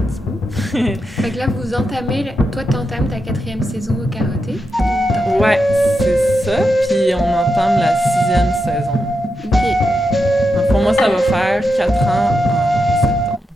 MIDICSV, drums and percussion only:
0, 0, Header, 1, 2, 480
1, 0, Start_track
1, 0, Tempo, 601202
1, 1912, Time_signature, 4, 2, 24, 8
1, 5258, Tempo, 586510
1, 10813, End_track
2, 0, Start_track
2, 0, Title_t, "Taiko and cinematic ensemble drums"
2, 100, Note_on_c, 9, 48, 25
2, 180, Note_off_c, 9, 48, 0
2, 213, Note_on_c, 9, 45, 76
2, 222, Note_on_c, 9, 48, 56
2, 293, Note_off_c, 9, 45, 0
2, 302, Note_off_c, 9, 48, 0
2, 336, Note_on_c, 9, 45, 74
2, 347, Note_on_c, 9, 48, 27
2, 415, Note_off_c, 9, 45, 0
2, 427, Note_off_c, 9, 48, 0
2, 451, Note_on_c, 9, 45, 74
2, 466, Note_on_c, 9, 48, 66
2, 531, Note_off_c, 9, 45, 0
2, 546, Note_off_c, 9, 48, 0
2, 577, Note_on_c, 9, 45, 66
2, 591, Note_on_c, 9, 48, 24
2, 657, Note_off_c, 9, 45, 0
2, 671, Note_off_c, 9, 48, 0
2, 699, Note_on_c, 9, 45, 84
2, 708, Note_on_c, 9, 48, 57
2, 778, Note_off_c, 9, 45, 0
2, 788, Note_off_c, 9, 48, 0
2, 836, Note_on_c, 9, 48, 23
2, 915, Note_off_c, 9, 48, 0
2, 941, Note_on_c, 9, 45, 95
2, 952, Note_on_c, 9, 48, 75
2, 1020, Note_off_c, 9, 45, 0
2, 1032, Note_off_c, 9, 48, 0
2, 1178, Note_on_c, 9, 45, 98
2, 1192, Note_on_c, 9, 48, 56
2, 1258, Note_off_c, 9, 45, 0
2, 1272, Note_off_c, 9, 48, 0
2, 1311, Note_on_c, 9, 48, 24
2, 1391, Note_off_c, 9, 48, 0
2, 1423, Note_on_c, 9, 45, 93
2, 1434, Note_on_c, 9, 48, 74
2, 1503, Note_off_c, 9, 45, 0
2, 1514, Note_off_c, 9, 48, 0
2, 1555, Note_on_c, 9, 48, 19
2, 1635, Note_off_c, 9, 48, 0
2, 1664, Note_on_c, 9, 45, 105
2, 1677, Note_on_c, 9, 48, 52
2, 1743, Note_off_c, 9, 45, 0
2, 1756, Note_off_c, 9, 48, 0
2, 1793, Note_on_c, 9, 48, 20
2, 1873, Note_off_c, 9, 48, 0
2, 1902, Note_on_c, 9, 45, 101
2, 1911, Note_on_c, 9, 47, 102
2, 1916, Note_on_c, 9, 41, 101
2, 1916, Note_on_c, 9, 48, 70
2, 1982, Note_off_c, 9, 45, 0
2, 1991, Note_off_c, 9, 47, 0
2, 1996, Note_off_c, 9, 41, 0
2, 1996, Note_off_c, 9, 48, 0
2, 2040, Note_on_c, 9, 48, 19
2, 2119, Note_off_c, 9, 48, 0
2, 2143, Note_on_c, 9, 45, 107
2, 2156, Note_on_c, 9, 47, 97
2, 2159, Note_on_c, 9, 48, 51
2, 2223, Note_off_c, 9, 45, 0
2, 2235, Note_off_c, 9, 47, 0
2, 2239, Note_off_c, 9, 48, 0
2, 2284, Note_on_c, 9, 48, 24
2, 2364, Note_off_c, 9, 48, 0
2, 2385, Note_on_c, 9, 45, 94
2, 2399, Note_on_c, 9, 47, 96
2, 2402, Note_on_c, 9, 41, 73
2, 2405, Note_on_c, 9, 48, 65
2, 2465, Note_off_c, 9, 45, 0
2, 2479, Note_off_c, 9, 47, 0
2, 2482, Note_off_c, 9, 41, 0
2, 2485, Note_off_c, 9, 48, 0
2, 2526, Note_on_c, 9, 48, 21
2, 2606, Note_off_c, 9, 48, 0
2, 2628, Note_on_c, 9, 45, 84
2, 2631, Note_on_c, 9, 47, 95
2, 2643, Note_on_c, 9, 48, 56
2, 2707, Note_off_c, 9, 45, 0
2, 2711, Note_off_c, 9, 47, 0
2, 2723, Note_off_c, 9, 48, 0
2, 2767, Note_on_c, 9, 48, 22
2, 2847, Note_off_c, 9, 48, 0
2, 2868, Note_on_c, 9, 45, 69
2, 2870, Note_on_c, 9, 47, 65
2, 2888, Note_on_c, 9, 48, 76
2, 2948, Note_off_c, 9, 45, 0
2, 2950, Note_off_c, 9, 47, 0
2, 2968, Note_off_c, 9, 48, 0
2, 3003, Note_on_c, 9, 48, 45
2, 3083, Note_off_c, 9, 48, 0
2, 3107, Note_on_c, 9, 47, 72
2, 3112, Note_on_c, 9, 45, 76
2, 3121, Note_on_c, 9, 48, 55
2, 3187, Note_off_c, 9, 47, 0
2, 3191, Note_off_c, 9, 45, 0
2, 3201, Note_off_c, 9, 48, 0
2, 3231, Note_on_c, 9, 45, 64
2, 3233, Note_on_c, 9, 47, 67
2, 3242, Note_on_c, 9, 48, 23
2, 3311, Note_off_c, 9, 45, 0
2, 3313, Note_off_c, 9, 47, 0
2, 3322, Note_off_c, 9, 48, 0
2, 3355, Note_on_c, 9, 47, 100
2, 3357, Note_on_c, 9, 45, 100
2, 3360, Note_on_c, 9, 48, 72
2, 3435, Note_off_c, 9, 47, 0
2, 3437, Note_off_c, 9, 45, 0
2, 3440, Note_off_c, 9, 48, 0
2, 3471, Note_on_c, 9, 47, 66
2, 3472, Note_on_c, 9, 45, 74
2, 3475, Note_on_c, 9, 48, 21
2, 3551, Note_off_c, 9, 47, 0
2, 3552, Note_off_c, 9, 45, 0
2, 3555, Note_off_c, 9, 48, 0
2, 3590, Note_on_c, 9, 48, 56
2, 3670, Note_off_c, 9, 48, 0
2, 3713, Note_on_c, 9, 48, 23
2, 3793, Note_off_c, 9, 48, 0
2, 3824, Note_on_c, 9, 48, 63
2, 3835, Note_on_c, 9, 41, 71
2, 3904, Note_off_c, 9, 48, 0
2, 3915, Note_off_c, 9, 41, 0
2, 3952, Note_on_c, 9, 48, 20
2, 4032, Note_off_c, 9, 48, 0
2, 4070, Note_on_c, 9, 45, 93
2, 4076, Note_on_c, 9, 48, 49
2, 4150, Note_off_c, 9, 45, 0
2, 4155, Note_off_c, 9, 48, 0
2, 4190, Note_on_c, 9, 48, 21
2, 4270, Note_off_c, 9, 48, 0
2, 4310, Note_on_c, 9, 48, 63
2, 4313, Note_on_c, 9, 45, 84
2, 4390, Note_off_c, 9, 48, 0
2, 4393, Note_off_c, 9, 45, 0
2, 4438, Note_on_c, 9, 48, 20
2, 4518, Note_off_c, 9, 48, 0
2, 4546, Note_on_c, 9, 45, 57
2, 4556, Note_on_c, 9, 48, 46
2, 4625, Note_off_c, 9, 45, 0
2, 4636, Note_off_c, 9, 48, 0
2, 4667, Note_on_c, 9, 45, 67
2, 4677, Note_on_c, 9, 48, 43
2, 4747, Note_off_c, 9, 45, 0
2, 4757, Note_off_c, 9, 48, 0
2, 4785, Note_on_c, 9, 45, 75
2, 4786, Note_on_c, 9, 41, 75
2, 4797, Note_on_c, 9, 48, 65
2, 4865, Note_off_c, 9, 45, 0
2, 4866, Note_off_c, 9, 41, 0
2, 4877, Note_off_c, 9, 48, 0
2, 4917, Note_on_c, 9, 48, 19
2, 4997, Note_off_c, 9, 48, 0
2, 5021, Note_on_c, 9, 45, 58
2, 5100, Note_off_c, 9, 45, 0
2, 5136, Note_on_c, 9, 45, 61
2, 5158, Note_on_c, 9, 48, 19
2, 5216, Note_off_c, 9, 45, 0
2, 5238, Note_off_c, 9, 48, 0
2, 5251, Note_on_c, 9, 45, 89
2, 5271, Note_on_c, 9, 48, 60
2, 5333, Note_off_c, 9, 45, 0
2, 5352, Note_off_c, 9, 48, 0
2, 5399, Note_on_c, 9, 48, 17
2, 5481, Note_off_c, 9, 48, 0
2, 5520, Note_on_c, 9, 48, 50
2, 5601, Note_off_c, 9, 48, 0
2, 5644, Note_on_c, 9, 48, 19
2, 5726, Note_off_c, 9, 48, 0
2, 5749, Note_on_c, 9, 41, 70
2, 5764, Note_on_c, 9, 48, 61
2, 5831, Note_off_c, 9, 41, 0
2, 5846, Note_off_c, 9, 48, 0
2, 5884, Note_on_c, 9, 48, 18
2, 5966, Note_off_c, 9, 48, 0
2, 5979, Note_on_c, 9, 47, 86
2, 5996, Note_on_c, 9, 48, 50
2, 6061, Note_off_c, 9, 47, 0
2, 6077, Note_off_c, 9, 48, 0
2, 6117, Note_on_c, 9, 48, 20
2, 6199, Note_off_c, 9, 48, 0
2, 6221, Note_on_c, 9, 47, 87
2, 6238, Note_on_c, 9, 48, 60
2, 6303, Note_off_c, 9, 47, 0
2, 6320, Note_off_c, 9, 48, 0
2, 6358, Note_on_c, 9, 48, 20
2, 6440, Note_off_c, 9, 48, 0
2, 6461, Note_on_c, 9, 47, 65
2, 6473, Note_on_c, 9, 48, 46
2, 6543, Note_off_c, 9, 47, 0
2, 6555, Note_off_c, 9, 48, 0
2, 6581, Note_on_c, 9, 47, 64
2, 6592, Note_on_c, 9, 48, 42
2, 6663, Note_off_c, 9, 47, 0
2, 6673, Note_off_c, 9, 48, 0
2, 6696, Note_on_c, 9, 47, 82
2, 6713, Note_on_c, 9, 41, 83
2, 6719, Note_on_c, 9, 48, 66
2, 6778, Note_off_c, 9, 47, 0
2, 6794, Note_off_c, 9, 41, 0
2, 6801, Note_off_c, 9, 48, 0
2, 6837, Note_on_c, 9, 48, 19
2, 6919, Note_off_c, 9, 48, 0
2, 6941, Note_on_c, 9, 47, 64
2, 6954, Note_on_c, 9, 48, 51
2, 7022, Note_off_c, 9, 47, 0
2, 7036, Note_off_c, 9, 48, 0
2, 7065, Note_on_c, 9, 47, 57
2, 7146, Note_off_c, 9, 47, 0
2, 7178, Note_on_c, 9, 47, 89
2, 7194, Note_on_c, 9, 48, 67
2, 7260, Note_off_c, 9, 47, 0
2, 7276, Note_off_c, 9, 48, 0
2, 7313, Note_on_c, 9, 48, 19
2, 7395, Note_off_c, 9, 48, 0
2, 7432, Note_on_c, 9, 48, 54
2, 7514, Note_off_c, 9, 48, 0
2, 7561, Note_on_c, 9, 48, 20
2, 7643, Note_off_c, 9, 48, 0
2, 7658, Note_on_c, 9, 45, 100
2, 7670, Note_on_c, 9, 41, 99
2, 7673, Note_on_c, 9, 48, 63
2, 7739, Note_off_c, 9, 45, 0
2, 7752, Note_off_c, 9, 41, 0
2, 7755, Note_off_c, 9, 48, 0
2, 7892, Note_on_c, 9, 45, 103
2, 7913, Note_on_c, 9, 48, 46
2, 7974, Note_off_c, 9, 45, 0
2, 7994, Note_off_c, 9, 48, 0
2, 8036, Note_on_c, 9, 48, 21
2, 8118, Note_off_c, 9, 48, 0
2, 8137, Note_on_c, 9, 45, 67
2, 8153, Note_on_c, 9, 48, 64
2, 8219, Note_off_c, 9, 45, 0
2, 8235, Note_off_c, 9, 48, 0
2, 8256, Note_on_c, 9, 45, 65
2, 8272, Note_on_c, 9, 48, 21
2, 8338, Note_off_c, 9, 45, 0
2, 8354, Note_off_c, 9, 48, 0
2, 8375, Note_on_c, 9, 45, 57
2, 8398, Note_on_c, 9, 48, 53
2, 8457, Note_off_c, 9, 45, 0
2, 8480, Note_off_c, 9, 48, 0
2, 8491, Note_on_c, 9, 45, 72
2, 8520, Note_on_c, 9, 48, 47
2, 8573, Note_off_c, 9, 45, 0
2, 8602, Note_off_c, 9, 48, 0
2, 8617, Note_on_c, 9, 45, 82
2, 8629, Note_on_c, 9, 41, 86
2, 8632, Note_on_c, 9, 48, 68
2, 8699, Note_off_c, 9, 45, 0
2, 8711, Note_off_c, 9, 41, 0
2, 8713, Note_off_c, 9, 48, 0
2, 8760, Note_on_c, 9, 48, 19
2, 8842, Note_off_c, 9, 48, 0
2, 8856, Note_on_c, 9, 37, 72
2, 8877, Note_on_c, 9, 48, 51
2, 8938, Note_off_c, 9, 37, 0
2, 8959, Note_off_c, 9, 48, 0
2, 9000, Note_on_c, 9, 48, 21
2, 9082, Note_off_c, 9, 48, 0
2, 9100, Note_on_c, 9, 45, 95
2, 9116, Note_on_c, 9, 48, 68
2, 9182, Note_off_c, 9, 45, 0
2, 9198, Note_off_c, 9, 48, 0
2, 9232, Note_on_c, 9, 48, 19
2, 9314, Note_off_c, 9, 48, 0
2, 9360, Note_on_c, 9, 48, 52
2, 9442, Note_off_c, 9, 48, 0
2, 9480, Note_on_c, 9, 48, 20
2, 9562, Note_off_c, 9, 48, 0
2, 9588, Note_on_c, 9, 41, 90
2, 9595, Note_on_c, 9, 48, 63
2, 9670, Note_off_c, 9, 41, 0
2, 9677, Note_off_c, 9, 48, 0
2, 9697, Note_on_c, 9, 45, 94
2, 9698, Note_on_c, 9, 47, 94
2, 9712, Note_on_c, 9, 48, 19
2, 9779, Note_off_c, 9, 45, 0
2, 9780, Note_off_c, 9, 47, 0
2, 9794, Note_off_c, 9, 48, 0
2, 9832, Note_on_c, 9, 48, 54
2, 9914, Note_off_c, 9, 48, 0
2, 9935, Note_on_c, 9, 45, 92
2, 9942, Note_on_c, 9, 47, 94
2, 9949, Note_on_c, 9, 48, 21
2, 10017, Note_off_c, 9, 45, 0
2, 10023, Note_off_c, 9, 47, 0
2, 10031, Note_off_c, 9, 48, 0
2, 10057, Note_on_c, 9, 45, 83
2, 10061, Note_on_c, 9, 47, 90
2, 10064, Note_on_c, 9, 48, 64
2, 10139, Note_off_c, 9, 45, 0
2, 10143, Note_off_c, 9, 47, 0
2, 10146, Note_off_c, 9, 48, 0
2, 10193, Note_on_c, 9, 48, 22
2, 10274, Note_off_c, 9, 48, 0
2, 10295, Note_on_c, 9, 45, 61
2, 10303, Note_on_c, 9, 47, 66
2, 10305, Note_on_c, 9, 48, 47
2, 10377, Note_off_c, 9, 45, 0
2, 10385, Note_off_c, 9, 47, 0
2, 10387, Note_off_c, 9, 48, 0
2, 10413, Note_on_c, 9, 45, 72
2, 10415, Note_on_c, 9, 47, 68
2, 10494, Note_off_c, 9, 45, 0
2, 10497, Note_off_c, 9, 47, 0
2, 10530, Note_on_c, 9, 45, 88
2, 10530, Note_on_c, 9, 47, 94
2, 10534, Note_on_c, 9, 41, 91
2, 10539, Note_on_c, 9, 48, 72
2, 10612, Note_off_c, 9, 45, 0
2, 10612, Note_off_c, 9, 47, 0
2, 10616, Note_off_c, 9, 41, 0
2, 10621, Note_off_c, 9, 48, 0
2, 10669, Note_on_c, 9, 48, 20
2, 10751, Note_off_c, 9, 48, 0
2, 10780, Note_on_c, 9, 48, 52
2, 10813, Note_off_c, 9, 48, 0
2, 10813, End_track
0, 0, End_of_file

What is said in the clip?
un petit bout. fait que là, vous entamez, toi, tu entames ta quatrième saison au Carotté? Ou ouais, c'est ça. Puis on entame la sixième saison. OK. Pour moi, ça va faire quatre ans en septembre